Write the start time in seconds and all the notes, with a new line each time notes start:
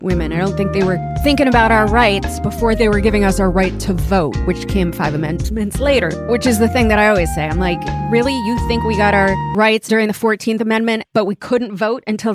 0.09 D#2 A#3 D4 D#4 F4 G4 C5, kick, closed hi-hat
0.47 D5 D#5, closed hi-hat, shaker
0.81 D2 F5, cross-stick, closed hi-hat
1.16 kick, shaker
1.38 muted upright bass stroke
1.50 C2 A#3 C4 D4 D#4 G4 G5, kick, closed hi-hat
1.85 A#3 C4 D4 D#4 G4 G#5, kick, shaker
2.09 G5
2.23 D#2 F5, cross-stick, closed hi-hat
2.58 F#1 D#5, shaker
2.91 F1 G#3 C4 D#4 F4 G4 C5, kick, closed hi-hat
3.29 closed hi-hat, shaker
3.63 G#1, cross-stick, closed hi-hat
3.98 kick, shaker
4.20 muted upright bass stroke
4.32 A#1 G#3 C4 D4 F4 A#4, kick, closed hi-hat
4.67 G#3 C4 D4 F4 C5, kick, shaker
5.04 C2, cross-stick, closed hi-hat
5.39 E2, kick, shaker
5.73 D#2 G3 D4 D#4 F4 A#4, kick, closed hi-hat
5.79 C5
6.11 D5, closed hi-hat, shaker
6.45 F2 G5, cross-stick, closed hi-hat
6.52 F5
6.80 kick, shaker
7.02 muted upright bass stroke
7.15 D#2, kick, closed hi-hat
7.20 G5
7.50 G3 D4 D#4 F4 C5, kick, shaker
7.56 G5
7.76 G#5
7.87 D2, cross-stick, closed hi-hat
8.22 E2, shaker
8.26 A#5
8.55 D#2 G3 D4 D#4 F4 A#4, kick, closed hi-hat
8.93 closed hi-hat, shaker
9.28 D2, closed hi-hat